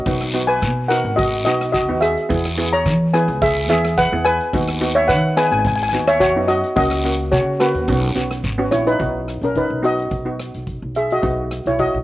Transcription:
Already playing: F#4 D#5
0.06 B1 B3 D#4 F#4, kick, crash, long guiro
0.21 cross-stick
0.34 B3 D#4 F#4, closed hi-hat
0.47 B4 G#5, closed hi-hat
0.62 B2, kick, cross-stick, closed hi-hat, short guiro
0.88 B3 D#4 F#4 A#4 F#5, cross-stick, closed hi-hat, short guiro
1.04 G#1, closed hi-hat
1.16 F#4 D#5, kick, closed hi-hat, long guiro
1.45 B1 B3 D#4 F#4 D#5, closed hi-hat, short guiro
1.61 cross-stick, closed hi-hat
1.72 F#4 D#5, kick, closed hi-hat, short guiro
1.89 D#2 B3 D#4 F#4
2.01 G#4 E5, cross-stick, closed hi-hat
2.17 closed hi-hat
2.29 E2 B3 E4 G#4, kick, closed hi-hat, long guiro
2.45 cross-stick
2.58 B3 E4 G#4, closed hi-hat
2.73 C#5 A#5, closed hi-hat
2.86 E3, kick, cross-stick, closed hi-hat, short guiro
3.14 B3 E4 G#4 B4 G#5, cross-stick, closed hi-hat
3.28 C#2, closed hi-hat
3.42 G#4 E5, kick, closed hi-hat, long guiro
3.69 E2 B3 E4 G#4 E5, closed hi-hat, short guiro
3.85 cross-stick, closed hi-hat
3.98 B4 F#5, kick, closed hi-hat, short guiro
4.12 E2 B3 E4 G#4
4.25 B4 G#5, cross-stick, closed hi-hat
4.41 closed hi-hat
4.53 D#2 B3 D#4 F#4, kick, closed hi-hat, long guiro
4.68 cross-stick
4.81 B3 D#4 F#4, closed hi-hat
4.95 C#5 E5, closed hi-hat
5.08 D#3 B4 F#5, kick, cross-stick, closed hi-hat, short guiro
5.37 B3 D#4 G#4 B4 G#5, cross-stick, closed hi-hat, short guiro
5.45 G#5
5.52 G#1 G#5, closed hi-hat
5.59 G#5
5.65 G#5, kick, closed hi-hat, long guiro
5.76 G#5
5.83 G#5
5.89 D#2 B3 G#5
5.93 D#4 F#4, closed hi-hat, short guiro
6.08 C#5 E5, cross-stick, closed hi-hat
6.20 F#4 C#5, kick, closed hi-hat, short guiro
6.36 F#2 B3 D#4 F#4
6.48 F#4 D#5, cross-stick, closed hi-hat
6.63 closed hi-hat
6.76 C#2 A#3 C#4 F#4 D#5, kick, closed hi-hat, long guiro
6.91 cross-stick
7.04 A#3 C#4 F#4, closed hi-hat
7.20 closed hi-hat
7.32 C#3 F#4 C#5, kick, closed hi-hat, short guiro
7.60 A#3 C#4 F#4 B4, cross-stick, closed hi-hat, short guiro
7.75 D#2, closed hi-hat
7.88 B1 B3 C#4 F#4, kick, closed hi-hat, long guiro
8.15 B1 B3 C#4 F#4, closed hi-hat, short guiro
8.31 cross-stick, closed hi-hat
8.44 G#1, kick, closed hi-hat, short guiro
8.58 B3 C#4 F#4
8.71 A#1 E4 C#5, cross-stick, closed hi-hat
8.87 D#4 B4, closed hi-hat
8.99 B1 B3 D#4 F#4, kick, closed hi-hat
9.28 cross-stick, closed hi-hat
9.41 B1 C#4 A#4, closed hi-hat
9.56 D#4 B4, kick, closed hi-hat
9.70 B1
9.82 B3 D#4 F#4 D#5, closed hi-hat
9.99 closed hi-hat
10.11 B1, kick, closed hi-hat
10.25 B3 D#4 F#4
10.40 cross-stick, closed hi-hat
10.54 B1, closed hi-hat
10.67 kick, closed hi-hat
10.82 B1
10.95 G#4 E5, closed hi-hat
11.10 F#4 D#5, closed hi-hat
11.22 B1 B3 D#4 F#4, kick, closed hi-hat
11.51 cross-stick, closed hi-hat
11.66 B1 E4 C#5, closed hi-hat
11.79 F#4 D#5, kick, closed hi-hat
11.94 B1

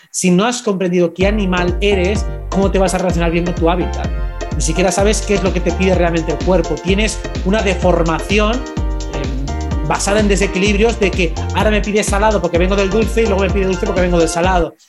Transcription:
1.20 G1 F4 G4 A#4 C5 D5, kick, closed hi-hat
1.57 G1 F4 G4 A#4 D5, closed hi-hat
1.68 A5, kick, closed hi-hat
1.75 F5
1.91 D2 F4 G4 A#4 G5
2.05 closed hi-hat
2.15 F4 G4 A#4 D5, kick, closed hi-hat
2.28 G1
2.52 F4 G4 A#4 D5, closed hi-hat
2.62 F1, kick, closed hi-hat
2.86 F4 A4 C5 F5
2.99 closed hi-hat
3.10 F1 F4 A4 C5 D#5, kick, closed hi-hat
3.46 F1 F4 A4 C5 D#5, closed hi-hat
3.57 kick, closed hi-hat
3.81 C2 F4 A4 C5 G5
3.94 closed hi-hat
4.04 F4 A4 C5 D#5, kick, closed hi-hat
4.17 F1
4.41 F4 A4 C5 D#5, closed hi-hat
4.51 G1, kick, closed hi-hat
4.75 F4 G4 A#4 F5
4.88 closed hi-hat
4.99 G1 F4 G4 A#4 D5, kick, closed hi-hat, shaker
5.12 shaker
5.22 open hi-hat, shaker
5.35 G1 F4 G4 A#4 D5, closed hi-hat, shaker
5.46 kick, snare, closed hi-hat, shaker
5.60 shaker
5.69 D2 F4 G4 A#4 G5, open hi-hat, shaker
5.83 closed hi-hat, shaker
5.93 F4 G4 A#4 D5, kick, closed hi-hat, shaker
6.06 G1, shaker
6.17 open hi-hat, shaker
6.30 F4 G4 A#4 D5, closed hi-hat, shaker
6.40 F1, kick, snare, closed hi-hat, shaker
6.54 shaker
6.64 F4 A4 C5 F5, open hi-hat, shaker
6.77 closed hi-hat, shaker
6.88 F1 F4 A4 C5 D#5, kick, closed hi-hat, shaker
7.01 shaker
7.11 open hi-hat, shaker
7.24 F1 F4 A4 C5 D#5, closed hi-hat, shaker
7.35 kick, snare, closed hi-hat, shaker
7.49 shaker
7.58 C2 F4 A4 C5 G5, open hi-hat, shaker
7.72 closed hi-hat, shaker
7.82 F4 A4 C5 D#5, kick, closed hi-hat, shaker
7.95 F1, shaker
8.06 open hi-hat, shaker
8.19 F4 A4 C5 D#5, closed hi-hat, shaker
8.29 G1, kick, snare, closed hi-hat, shaker
8.43 shaker
8.53 D#4 G4 A#4 D5 D#5, open hi-hat, shaker
8.66 closed hi-hat, shaker
8.77 G1 D#4 G4 A#4 D5, kick, closed hi-hat, shaker
8.87 C6, shaker
8.96 G5
9.00 open hi-hat, shaker
9.13 G1 D#4 G4 A#4 D5, closed hi-hat, shaker
9.24 kick, snare, closed hi-hat, shaker
9.38 shaker
9.47 D2 D#4 G4 A#4 F5, open hi-hat, shaker
9.61 closed hi-hat, shaker
9.71 D#4 G4 A#4 D5, kick, closed hi-hat, shaker
9.84 G1, shaker
9.95 open hi-hat, shaker
10.08 D#4 G4 A#4 D5, closed hi-hat, shaker
10.18 G1, kick, snare, closed hi-hat, shaker
10.32 shaker
10.42 D#4 G4 A#4 D#5, open hi-hat, shaker
10.55 closed hi-hat, shaker
10.66 A#1 F4 A4 A#4 C5 D5, kick, closed hi-hat, shaker
10.79 shaker
10.84 A5
10.89 open hi-hat, shaker
10.97 F5
11.02 A#1 F4 A4 A#4 D5, closed hi-hat, shaker
11.13 kick, snare, closed hi-hat, shaker
11.27 shaker
11.36 F2 F4 A4 A#4 G5, open hi-hat, shaker
11.50 closed hi-hat, shaker
11.60 F4 A4 A#4 D5, kick, closed hi-hat, shaker
11.73 F1, shaker
11.84 open hi-hat, shaker
11.97 closed hi-hat, shaker
12.07 A#1, kick, snare, closed hi-hat, shaker
12.20 F4 A4 A#4 D5, shaker
12.31 open hi-hat, shaker
12.44 closed hi-hat, shaker
12.54 G1 F4 G4 A#4 D5 F6, kick, closed hi-hat, shaker
12.68 shaker
12.78 open hi-hat, shaker
12.91 G1 F4 G4 A#4 D5, closed hi-hat, shaker
13.02 kick, snare, closed hi-hat, shaker
13.16 shaker
13.25 D2 F4 G4 A#4 G5, open hi-hat, shaker
13.39 closed hi-hat, shaker
13.49 F4 G4 A#4 D5, kick, closed hi-hat, shaker
13.62 G1, shaker
13.73 open hi-hat, shaker
13.86 F4 G4 A#4 D5, closed hi-hat, shaker
13.96 F1, kick, snare, closed hi-hat, shaker
14.10 shaker
14.20 F4 A4 C5 F5, open hi-hat, shaker
14.33 closed hi-hat, shaker
14.44 F1 F4 A4 C5 D#5, kick, closed hi-hat, shaker
14.57 shaker

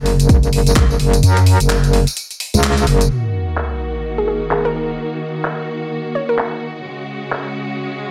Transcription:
Already playing: F#1
0.06 open hi-hat
0.20 closed hi-hat, tambourine
0.29 kick, closed hi-hat, tambourine
0.43 closed hi-hat, tambourine
0.53 open hi-hat
0.67 closed hi-hat, tambourine
0.76 F#1, kick, clap, closed hi-hat
0.91 tambourine
0.99 F#1, open hi-hat
1.13 closed hi-hat, tambourine
1.23 F#2, closed hi-hat, tambourine
1.37 clap, closed hi-hat, tambourine
1.46 open hi-hat
1.60 F#1, closed hi-hat, tambourine
1.70 clap, closed hi-hat, tambourine
1.84 closed hi-hat, tambourine
1.93 open hi-hat
2.07 closed hi-hat, tambourine
2.17 closed hi-hat, tambourine
2.31 closed hi-hat, tambourine
2.40 open hi-hat
2.54 C#2, closed hi-hat, tambourine
2.63 clap, closed hi-hat
2.77 closed hi-hat, tambourine
2.87 F#1, open hi-hat
3.01 closed hi-hat, tambourine
3.10 D#3 A#3 F#4, closed hi-hat, crash, sub drop
3.24 closed hi-hat, tambourine
3.48 closed hi-hat, tambourine
3.57 clap, closed hi-hat, tambourine
3.72 tambourine
3.95 closed hi-hat, tambourine
4.04 closed hi-hat, tambourine
4.18 G#4, tambourine
4.28 G#4
4.42 closed hi-hat, tambourine
4.51 G#4, clap, closed hi-hat, tambourine
4.65 A#4
4.88 closed hi-hat, tambourine
4.98 closed hi-hat, tambourine
5.12 closed hi-hat
5.35 closed hi-hat, tambourine
5.45 clap, closed hi-hat, tambourine
5.59 tambourine
5.82 closed hi-hat, tambourine
5.92 closed hi-hat, tambourine
6.06 closed hi-hat, tambourine
6.15 C#5
6.29 A#4, closed hi-hat, tambourine
6.38 clap, closed hi-hat, tambourine
6.76 closed hi-hat, tambourine
6.85 C#3 G#3, closed hi-hat, tambourine
6.99 closed hi-hat, tambourine
7.23 closed hi-hat, tambourine
7.32 clap, closed hi-hat
7.70 closed hi-hat, tambourine
7.79 closed hi-hat
7.93 closed hi-hat

